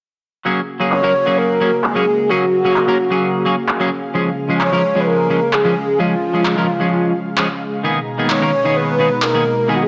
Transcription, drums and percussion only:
0.92 clap
1.84 clap
2.76 clap
3.69 clap
4.61 clap
5.53 clap
6.45 clap
7.38 clap
8.30 clap
9.22 clap

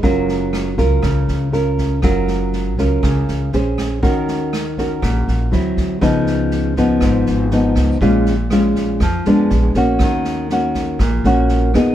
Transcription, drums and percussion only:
0.03 kick, snare
0.28 snare
0.53 cross-stick, snare
0.78 kick, snare
1.03 kick, cross-stick, snare
1.28 snare
1.53 snare
1.78 kick, snare
2.02 kick, cross-stick, snare
2.27 snare
2.53 snare
2.78 kick, snare
3.03 kick, cross-stick, snare
3.28 snare
3.52 snare
3.78 kick, cross-stick, snare
4.03 kick, snare
4.28 snare
4.53 cross-stick, snare
4.78 kick, snare
5.02 kick, cross-stick, snare
5.28 snare
5.52 snare
5.77 kick, snare
6.02 kick, cross-stick, snare
6.26 snare
6.51 snare
6.76 kick, snare
7.01 kick, cross-stick, snare
7.26 snare
7.51 snare
7.76 kick, cross-stick, snare
8.01 kick, snare
8.26 snare
8.50 cross-stick, snare
8.75 kick, snare
9.00 kick, cross-stick, snare
9.25 snare
9.50 snare
9.74 kick, snare
9.99 kick, cross-stick, snare
10.24 snare
10.50 snare
10.74 kick, snare
10.99 kick, cross-stick, snare
11.24 snare
11.49 snare
11.74 kick, cross-stick, snare

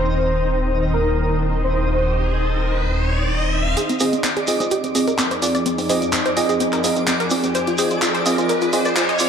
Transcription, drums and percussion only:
3.77 closed hi-hat, shekere
3.89 closed hi-hat, shekere
4.00 open hi-hat, shekere
4.13 closed hi-hat, shekere
4.24 clap, closed hi-hat, shekere
4.37 closed hi-hat, shekere
4.47 open hi-hat, shekere
4.60 closed hi-hat, shekere
4.71 closed hi-hat, shekere
4.84 closed hi-hat, shekere
4.95 open hi-hat, shekere
5.08 closed hi-hat, shekere
5.18 clap, closed hi-hat, shekere
5.31 closed hi-hat, shekere
5.42 open hi-hat, shekere
5.55 closed hi-hat, shekere
5.66 closed hi-hat, shekere
5.78 open hi-hat, shekere
5.89 open hi-hat, shekere
6.02 closed hi-hat, shekere
6.12 clap, closed hi-hat, shekere
6.25 closed hi-hat, shekere
6.37 open hi-hat, shekere
6.49 closed hi-hat, shekere
6.60 closed hi-hat, shekere
6.73 clap, closed hi-hat, shekere
6.84 open hi-hat, shekere
6.96 closed hi-hat, shekere
7.07 clap, closed hi-hat, shekere
7.20 closed hi-hat, shekere
7.30 open hi-hat, shekere
7.43 closed hi-hat, shekere
7.55 closed hi-hat, shekere
7.67 closed hi-hat, shekere
7.78 open hi-hat, shekere
7.90 closed hi-hat, shekere
8.02 clap, closed hi-hat, shekere
8.15 closed hi-hat, shekere
8.26 open hi-hat, shekere
8.38 closed hi-hat, shekere
8.49 closed hi-hat, shekere
8.61 closed hi-hat, shekere
8.73 open hi-hat, shekere
8.85 closed hi-hat, shekere
8.96 clap, closed hi-hat, shekere
9.09 closed hi-hat, shekere
9.19 open hi-hat, shekere

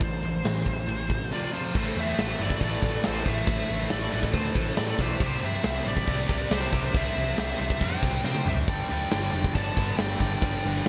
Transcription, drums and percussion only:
0.01 kick, ride
0.23 ride
0.45 snare, ride
0.66 kick, ride
0.89 ride
1.10 kick, ride
1.23 snare
1.75 kick, crash
1.97 crash
2.19 snare, crash
2.40 crash
2.50 kick
2.60 kick, crash
2.82 kick, crash
3.04 snare, crash
3.26 kick, crash
3.46 kick, crash
3.69 crash
3.80 snare
3.90 snare, crash
4.12 crash
4.23 kick
4.33 kick, crash
4.55 kick, crash
4.77 snare, crash
4.99 kick, crash
5.20 kick, crash
5.42 crash
5.64 snare, crash
5.86 crash
5.97 kick
6.08 kick, crash
6.29 kick, crash
6.51 snare, crash
6.73 kick, crash
6.95 kick, crash
7.16 crash
7.38 snare, crash
7.59 crash
7.70 kick
7.81 kick, crash
8.03 kick, crash
8.24 snare
8.35 high tom
8.46 mid tom
8.57 floor tom
8.68 kick, crash
8.90 crash
9.01 snare
9.11 snare, crash
9.34 crash
9.44 kick
9.55 kick, crash
9.77 kick, crash
9.98 snare, crash
10.20 kick, crash
10.42 kick, crash
10.64 crash
10.75 snare

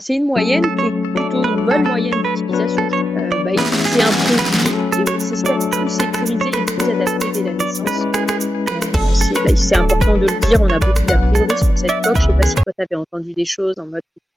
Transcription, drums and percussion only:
3.58 snare
3.66 snare
3.73 snare
3.79 snare
3.85 snare
3.93 snare
4.00 snare
4.06 snare
4.12 snare
4.19 snare
4.27 snare
4.33 snare
4.39 snare
4.46 snare
4.53 snare
4.60 snare
4.66 finger snap, cross-stick, shaker
4.93 shaker
5.07 finger snap, cross-stick, shaker
5.20 shaker
5.46 shaker
5.61 shaker
5.73 shaker
6.00 finger snap, cross-stick, shaker
6.14 finger snap, cross-stick, shaker
6.26 shaker
6.53 finger snap, cross-stick, shaker
6.68 finger snap, cross-stick, shaker
6.80 finger snap, cross-stick, shaker
7.07 shaker
7.21 finger snap, cross-stick, shaker
7.34 shaker
7.60 shaker
7.75 shaker
7.87 shaker
8.14 finger snap, cross-stick, shaker
8.28 finger snap, cross-stick, shaker
8.41 shaker
8.67 finger snap, cross-stick, shaker
8.82 finger snap, cross-stick, shaker
8.94 finger snap, kick, cross-stick, crash, shaker
9.21 shaker
9.35 finger snap, cross-stick, shaker
9.47 kick, shaker
9.74 shaker
9.89 shaker
10.01 kick, shaker
10.28 finger snap, cross-stick, shaker
10.42 finger snap, cross-stick, shaker
10.55 kick, shaker
10.82 finger snap, cross-stick, shaker
10.96 finger snap, cross-stick, shaker
11.08 finger snap, kick, cross-stick, shaker
11.35 shaker
11.49 finger snap, cross-stick, shaker
11.62 kick, shaker
11.88 shaker
12.04 shaker
12.15 kick, shaker
12.42 finger snap, cross-stick, shaker
12.57 finger snap, cross-stick, shaker

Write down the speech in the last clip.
C'est une moyenne qui est plutôt une bonne moyenne d'utilisation. Euh, bah écoute, c'est un produit, euh, c'est ce qu'il y a de plus sécurisé et plus adapté dès la naissance. Euh, c'est important de le dire, on a beaucoup d'a priori sur cette coque. Je sais pas si toi tu avais entendu des choses en mode